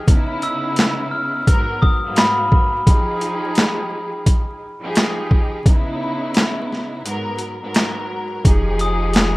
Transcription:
0.07 1.47 C#3 loud
0.07 1.46 B3 medium
0.07 1.48 D#4 medium
0.07 1.48 E4 loud
0.07 kick loud
0.07 closed hi-hat medium
0.42 0.74 E6 medium
0.42 closed hi-hat medium
0.76 snare loud
0.76 clap medium
0.76 closed hi-hat medium
1.11 1.31 F6 medium
1.46 1.98 G#2 loud
1.46 1.98 F#3 medium
1.46 1.99 B3 medium
1.46 1.99 A#4 loud
1.46 kick medium
1.46 closed hi-hat medium
1.82 2.13 D#6 medium
1.82 kick medium
2.04 2.81 G#2 loud
2.04 2.82 F#3 medium
2.04 2.83 A#3 loud
2.04 2.82 B3 medium
2.16 2.48 B5 medium
2.16 snare loud
2.16 clap medium
2.16 closed hi-hat medium
2.52 kick medium
2.86 4.63 F3 loud
2.86 4.64 D#4 loud
2.86 4.64 G4 medium
2.86 4.65 G#4 loud
2.86 kick loud
2.86 closed hi-hat medium
3.21 closed hi-hat medium
3.55 snare loud
3.55 clap medium
3.55 closed hi-hat medium
4.26 kick medium
4.26 closed hi-hat medium
4.82 5.60 F3 medium
4.82 5.61 D#4 medium
4.82 5.61 G4 medium
4.82 5.62 G#4 loud
4.95 snare loud
4.95 clap medium
4.95 closed hi-hat medium
5.31 kick medium
5.65 7.05 C#3 loud
5.65 7.04 B3 medium
5.65 7.06 D#4 medium
5.65 7.06 E4 loud
5.65 kick loud
5.65 closed hi-hat medium
6.34 snare loud
6.34 clap medium
6.34 closed hi-hat medium
6.72 snare soft
7.04 7.56 G#2 loud
7.04 7.57 F#3 medium
7.04 7.57 B3 medium
7.04 7.57 A#4 loud
7.04 closed hi-hat medium
7.39 closed hi-hat soft
7.62 8.39 G#2 medium
7.62 8.40 F#3 medium
7.62 8.40 B3 medium
7.62 8.41 A#4 loud
7.74 snare loud
7.74 clap medium
7.74 closed hi-hat medium
8.44 9.37 F1 loud
8.44 9.37 F3 loud
8.44 9.37 D#4 loud
8.44 9.37 G4 medium
8.44 9.37 G#4 loud
8.44 kick loud
8.44 closed hi-hat medium
8.79 9.12 D#6 medium
8.79 closed hi-hat medium
9.13 snare loud
9.13 clap medium
9.13 closed hi-hat medium

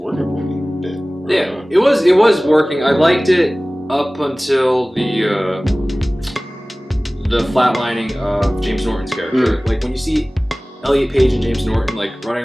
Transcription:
0.12 2.85 F#2 medium
0.12 2.86 D3 medium
0.12 2.87 F#3 medium
0.16 2.88 A3 medium
0.16 1.85 C#4 medium
0.16 1.86 F#4 medium
1.90 2.09 D4 soft
1.90 2.08 B4 medium
2.09 2.22 E4 medium
2.09 2.21 C#5 medium
2.23 2.42 F#4 soft
2.23 2.42 D5 medium
2.44 2.77 E4 medium
2.44 2.76 C#5 medium
2.77 3.10 C#4 soft
2.77 3.10 A4 medium
2.87 4.92 F#2 medium
2.87 4.93 D#3 medium
2.87 4.94 F#3 medium
2.92 4.94 A#3 medium
2.92 4.95 B3 medium
2.92 4.96 F#4 medium
4.96 5.66 D3 medium
4.96 5.66 G3 medium
4.96 5.67 A3 medium
4.96 5.67 B3 medium
4.96 5.68 F#4 medium
5.64 6.25 F#1 loud
5.64 7.34 C#3 medium
5.64 7.35 F#3 medium
5.64 7.36 G#3 medium
5.64 kick loud
5.68 7.37 A#3 medium
5.68 7.38 F4 medium
5.68 closed hi-hat medium
5.89 closed hi-hat soft
6.01 kick medium
6.01 closed hi-hat medium
6.36 cross-stick loud
6.36 closed hi-hat medium
6.70 closed hi-hat medium
6.91 7.49 F1 medium
6.91 kick medium
6.91 closed hi-hat soft
7.05 closed hi-hat medium
7.25 kick medium
7.38 8.42 C#3 medium
7.38 8.40 F#3 medium
7.38 8.43 G#3 soft
7.38 7.48 A3 soft
7.38 8.44 C#4 medium
7.38 closed hi-hat medium
7.47 8.42 A#3 soft
7.75 cross-stick loud
7.75 closed hi-hat medium
8.08 8.37 F1 medium
8.08 closed hi-hat medium
8.39 9.01 F#1 loud
8.39 11.13 D#3 medium
8.39 11.14 F#3 medium
8.39 11.15 A#3 medium
8.39 kick loud
8.39 closed hi-hat medium
8.45 11.16 C#4 medium
8.45 11.17 F#4 medium
8.65 closed hi-hat soft
8.78 closed hi-hat medium
9.12 cross-stick loud
9.12 closed hi-hat medium
9.46 kick medium
9.46 closed hi-hat medium
9.66 10.25 F1 medium
9.66 kick medium
9.66 closed hi-hat soft
9.81 closed hi-hat medium
10.16 closed hi-hat medium
10.37 kick medium
10.51 cross-stick loud
10.51 closed hi-hat medium
10.84 11.13 F1 medium
10.84 closed hi-hat medium
11.17 11.77 F#1 loud
11.17 12.31 D3 medium
11.17 12.31 F#3 medium
11.17 12.31 A3 medium
11.17 kick loud
11.17 closed hi-hat medium
11.22 12.31 C#4 medium
11.22 12.31 F#4 medium
11.55 closed hi-hat medium
11.74 kick medium
11.88 cross-stick loud
11.88 closed hi-hat medium
12.22 closed hi-hat medium

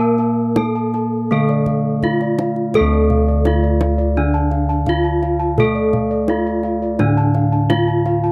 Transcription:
0.00 0.53 A#2 medium
0.00 1.32 A#3 medium
0.00 0.57 A#4 medium
0.00 2.00 A#4 medium
0.00 0.18 A5 medium
0.18 0.41 A5 medium
0.18 kendang slap soft
0.56 0.65 D#4 soft
0.56 1.31 A4 medium
0.56 0.74 A5 medium
0.56 kendang slap soft
0.56 kendang high medium
0.56 kendang low soft
0.75 0.93 A5 medium
0.94 1.15 A5 medium
0.94 kendang slap soft
1.31 3.42 D3 medium
1.31 2.75 A3 medium
1.31 2.05 A4 medium
1.31 1.52 F5 medium
1.49 1.70 D5 medium
1.49 kendang slap soft
1.66 1.88 F5 soft
1.66 kendang slap soft
1.66 kendang low medium
2.03 2.12 D#4 soft
2.03 2.75 F4 medium
2.03 2.24 F5 medium
2.03 kendang slap soft
2.03 kendang low medium
2.21 2.42 D5 medium
2.21 kendang slap soft
2.39 2.60 F5 medium
2.39 kendang slap soft
2.39 kendang high medium
2.56 kendang slap soft
2.74 4.17 A3 medium
2.74 3.46 A4 loud
2.74 4.83 A4 medium
2.74 kendang high soft
2.74 kendang low medium
2.80 6.98 D2 loud
2.93 3.13 D5 medium
3.10 3.30 F5 medium
3.10 kendang slap soft
3.10 kendang low medium
3.28 3.48 D5 medium
3.45 3.54 D#4 medium
3.45 4.17 F4 medium
3.45 3.66 F5 medium
3.45 kendang high medium
3.63 3.83 D5 medium
3.81 4.01 F5 medium
3.81 kendang slap soft
3.81 kendang high medium
3.98 4.18 D5 medium
4.17 5.58 D3 medium
4.17 4.88 D4 medium
4.34 4.54 A5 medium
4.51 4.71 F5 medium
4.51 kendang slap soft
4.69 4.89 A5 medium
4.86 4.96 D#4 soft
4.86 5.59 F4 medium
4.86 5.07 F5 medium
4.86 kendang low medium
5.04 5.24 A5 medium
5.22 5.42 F5 medium
5.22 kendang slap soft
5.40 5.60 A5 medium
5.58 7.00 A3 medium
5.58 7.66 A4 medium
5.58 6.30 A4 medium
5.58 kendang low medium
5.75 5.95 D5 medium
5.93 6.13 F5 medium
5.93 kendang slap soft
5.93 kendang low medium
6.11 6.31 D5 medium
6.28 6.37 D#4 medium
6.28 7.00 F4 medium
6.28 6.49 F5 medium
6.28 kendang high medium
6.47 6.66 D5 medium
6.63 6.84 F5 medium
6.63 kendang slap soft
6.82 7.02 D5 medium
6.99 8.31 A2 medium
6.99 8.31 D3 medium
6.99 7.70 D4 medium
6.99 kendang high medium
7.17 7.37 A5 medium
7.35 7.54 F5 medium
7.35 kendang slap soft
7.52 7.72 A5 medium
7.70 7.78 D#4 soft
7.70 8.31 F4 loud
7.70 7.90 F5 medium
7.70 kendang high medium
7.70 kendang low medium
7.88 8.07 A5 medium
8.06 8.25 F5 medium
8.06 kendang slap soft
8.24 8.31 A5 medium

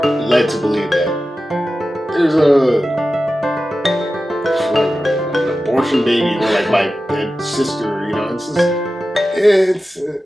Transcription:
0.00 1.25 D3 medium
0.00 0.62 D4 medium
0.00 0.54 E4 medium
0.00 0.48 F4 medium
0.00 0.32 G4 medium
0.00 0.77 A4 medium
0.00 0.16 A4 medium
0.00 0.38 B4 medium
0.00 0.19 C5 medium
0.31 1.37 G4 medium
0.31 0.87 A4 medium
0.48 1.06 F4 medium
0.63 1.06 D4 medium
0.77 1.80 A4 medium
0.92 1.46 C5 medium
1.06 2.74 D4 medium
1.06 2.58 F4 medium
1.37 2.08 G4 medium
1.50 2.43 F3 medium
1.67 2.90 B4 medium
1.80 1.95 A4 medium
1.95 3.27 A4 medium
2.09 3.50 G4 medium
2.38 3.61 D3 medium
2.68 2.97 F5 medium
2.83 3.13 E5 medium
2.97 3.42 D4 medium
2.97 3.98 F5 medium
3.13 3.90 E5 medium
3.28 4.38 D5 medium
3.43 4.59 D4 medium
3.43 4.62 C5 medium
3.57 4.80 B4 medium
3.71 4.00 A4 medium
3.84 4.78 F3 medium
3.84 4.13 G4 medium
3.84 4.46 D5 medium
4.01 4.30 A4 medium
4.14 5.03 G4 medium
4.30 5.18 F4 medium
4.30 5.47 A4 medium
4.44 5.25 E4 medium
4.44 4.72 B4 medium
4.60 4.74 D4 medium
4.74 5.96 D3 medium
4.74 5.32 D4 medium
4.74 5.05 A4 medium
5.04 6.06 G4 medium
5.04 5.34 C5 medium
5.19 5.77 F4 medium
5.33 5.77 D4 medium
5.33 5.88 B4 medium
5.47 6.50 A4 medium
5.77 7.09 D4 medium
5.77 7.29 F4 medium
5.94 6.77 A4 medium
6.07 6.79 G4 medium
6.21 7.14 F3 medium
6.36 7.59 B4 soft
6.51 6.65 A4 medium
6.65 7.83 A4 medium
6.79 7.39 G4 medium
7.09 8.32 D3 medium
7.09 7.68 D4 medium
7.39 8.80 G4 medium
7.53 8.13 F4 medium
7.68 8.13 D4 medium
7.83 8.85 A4 medium
8.13 9.38 D4 medium
8.13 9.38 F4 medium
8.56 9.38 F3 medium
8.56 9.18 C5 medium
8.71 9.38 C5 medium
8.85 9.00 A4 medium
9.01 9.38 A4 medium
9.15 9.38 G4 medium
9.15 9.38 D5 medium

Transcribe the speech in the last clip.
led to believe that there's a like like an abortion baby or like my dead sister. You know, it's just it's